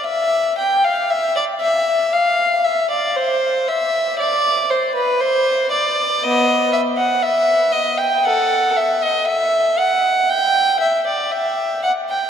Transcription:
\new Staff \with { instrumentName = "Violin" } { \time 4/4 \key e \phrygian \tempo 4 = 59 e''8 g''16 f''16 e''16 d''16 e''8 f''8 e''16 d''16 c''8 e''8 | \key e \minor d''8 c''16 b'16 c''8 d''8 <b dis''>8 e''16 fis''16 e''8 dis''16 g''16 | <a' fis''>8 e''16 dis''16 e''8 fis''8 g''8 e''16 d''16 e''8 fis''16 g''16 | }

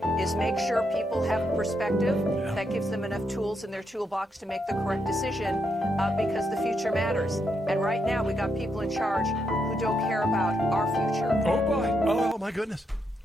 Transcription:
<<
  \new Staff \with { instrumentName = "Grand piano" } { \time 3/4 \key c \major \tempo 4 = 162 a''4 g''8 f''8 e''8 d''8 | c''8 e''8 d''8 c''8 b'8 d''8 | d''4 c''2~ | c''2~ c''8 f''8 |
g''4 a''4 g''8 f''8 | g''8 f''8 e''8 g''8 f''8. e''16 | d''8 b'4 e''8 d''8 f''8 | e''2~ e''8 g''8 |
a''4 b''4 a''8 g''8 | a''8 g''8 f''8 a''8 g''8. f''16 | e''8 cis''4 f''8 e''8 g''8 | }
  \new Staff \with { instrumentName = "Grand piano" } { \clef bass \time 3/4 \key c \major <e,, e,>4 <g c' c''>2 | <f,, f,>4 <f c' a'>4 <g,, g, f aes g'>4 | <c g g'>4 g,4 c,4 | r2. |
<c,, c,>4 <e g g'>4 <e g g'>4 | <g,, g,>4 <e g g'>4 <e g g'>4 | <b,,, b,,>4 <d g g'>4 <d g g'>4 | <c,, c,>4 <e c' g'>4 <e c' g'>4 |
<d,, d,>4 <d a f'>4 <d a f'>4 | <a,, a,>4 <d a f'>4 <d a f'>4 | <cis,, cis,>4 <e a e'>4 <e a e'>4 | }
>>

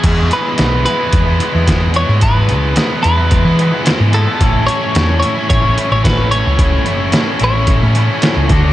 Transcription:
<<
  \new Staff \with { instrumentName = "Clean electric guitar" } { \time 4/4 \key a \major \tempo 4 = 110 gis'8 b'4 b'2 cis''8 | b'4. b'4. r8 a'8~ | a'8 cis''4 cis''8 cis''8. cis''16 b'8 cis''8~ | cis''4. cis''2 r8 | }
  \new Staff \with { instrumentName = "Overdriven electric guitar" } { \time 4/4 \key a \major <e gis b e'>8 <e gis b e'>8 <e gis b e'>8 <e gis b e'>16 <gis b e'>8 <gis b e'>16 <e gis b e'>16 <gis b e'>16 <e gis b e'>8 <e gis b e'>16 <gis b e'>16 | <e gis b e'>8 <e gis b e'>8 <e gis b e'>8 <e gis b e'>16 <gis b e'>8 <gis b e'>16 <e gis b e'>16 <gis b e'>16 <e gis b e'>8 <e gis b e'>16 <gis b e'>16 | <a, e a cis' e'>8 <e a cis' e'>8 <a, e a cis' e'>8 <e a cis' e'>16 <a cis' e'>8 <a cis' e'>16 <e a cis' e'>16 <a cis' e'>16 <a, e a cis' e'>8 <e a cis' e'>16 <a cis' e'>16 | <a, e a cis' e'>8 <e a cis' e'>8 <a, e a cis' e'>8 <e a cis' e'>16 <a cis' e'>8 <a cis' e'>16 <e a cis' e'>16 <a cis' e'>16 <a, e a cis' e'>8 <d a d' fis'>16 <a d' fis'>16 | }
  \new Staff \with { instrumentName = "Fingered electric bass" } { \clef bass \time 4/4 \key a \major e,8 r8 b,,8 r8 e,8 r16 e,4 gis,16~ | gis,8 cis,8 r8 e,8. e8 r8 gis,8 r16 | a,,8 r8 e,8 r8 a,,8 r16 a,,4 cis,16~ | cis,8 fis,,8 r8 a,,8. a,8 r8 cis,16 d,8 | }
  \new DrumStaff \with { instrumentName = "Drums" } \drummode { \time 4/4 <cymc hh bd>8 hh8 <hh sn>8 hh8 <hh bd>8 hh8 <hh bd sn>8 hh8 | <hh bd>8 hh8 <hh sn>8 hh8 <hh bd>8 hh8 <hh sn>8 hh8 | <hh bd>8 hh8 <hh sn>8 hh8 <hh bd>8 hh8 <hh bd sn>8 hh8 | <hh bd>8 hh8 <hh sn>8 hh8 <hh bd>8 hh8 <hh sn>8 <hh bd>8 | }
>>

